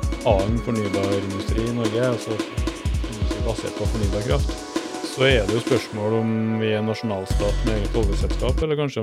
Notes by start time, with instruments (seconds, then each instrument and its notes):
Already playing: synth texture C#5 C#6, riser
0.03 analog synth pad G#3 B3 C#4 E4 G#4, kick, closed hi-hat, shaker
0.12 snare
0.21 closed hi-hat, shaker
0.30 kick, snare
0.39 snare, closed hi-hat, shaker
0.49 kick
0.56 analog synth pad G#3 B3 C#4 E4 G#4, shaker
0.68 closed hi-hat
0.76 closed hi-hat, shaker
0.85 snare
0.94 snare, closed hi-hat, shaker
1.03 snare, closed hi-hat
1.11 snare, closed hi-hat, shaker
1.21 snare, closed hi-hat
1.30 snare, closed hi-hat, shaker
1.39 snare, closed hi-hat
1.48 analog synth pad D#4 F#4 G#4 B4 D#5, kick, closed hi-hat, shaker
1.58 snare
1.66 closed hi-hat, shaker
1.84 snare, closed hi-hat, shaker
1.95 snare
2.03 analog synth pad D#4 F#4 G#4 B4 D#5, snare, closed hi-hat, shaker
2.12 snare
2.21 closed hi-hat, shaker
2.31 snare
2.39 snare, closed hi-hat, shaker
2.58 kick, snare, closed hi-hat, shaker
2.67 snare, closed hi-hat
2.75 shaker
2.85 kick, closed hi-hat
2.94 analog synth pad D#4 F#4 G#4 B4 D#5, kick, closed hi-hat, shaker
3.04 snare
3.13 closed hi-hat, shaker
3.21 kick, snare
3.30 snare, closed hi-hat, shaker
3.40 kick
3.48 analog synth pad D#4 F#4 G#4 B4 D#5, closed hi-hat, shaker
3.58 snare
3.66 closed hi-hat, shaker
3.77 snare
3.85 kick, open hi-hat, shaker
3.95 snare
4.03 kick, snare, closed hi-hat, shaker
4.12 snare, closed hi-hat
4.21 closed hi-hat, shaker
4.31 kick, closed hi-hat
4.39 analog synth pad D4 F#4 A4 B4 F#5, kick, closed hi-hat, shaker
4.49 snare
4.58 closed hi-hat, shaker
4.75 snare, closed hi-hat, shaker
4.86 snare
4.94 analog synth pad F#4 A4 B4 D5 F#5, snare, closed hi-hat, shaker
5.04 snare
5.13 closed hi-hat, shaker
5.22 snare
5.30 kick, closed hi-hat, shaker
5.48 snare, closed hi-hat, shaker
5.58 snare, closed hi-hat
5.67 snare, closed hi-hat, shaker
5.72 snare, closed hi-hat
5.76 snare, closed hi-hat
5.84 analog synth pad F#4 A4 B4 D5 F#5
6.39 analog synth pad F#4 A4 B4 D5 F#5
7.30 808-style bass F#1, synth texture C#5 C#6, kick, closed hi-hat, crash
7.40 snare
7.49 closed hi-hat
7.67 snare, closed hi-hat
7.76 snare
7.85 snare, closed hi-hat
7.94 snare
8.03 808-style bass F#1, closed hi-hat
8.13 snare
8.21 kick, closed hi-hat
8.31 snare
8.40 closed hi-hat
8.49 kick, closed hi-hat
8.58 808-style bass F#2, snare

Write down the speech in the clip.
annen fornybar industri i Norge, altså industri basert på fornybar kraft, så er det jo spørsmål om vi er en nasjonalstat med eget oljeselskap, eller kanskje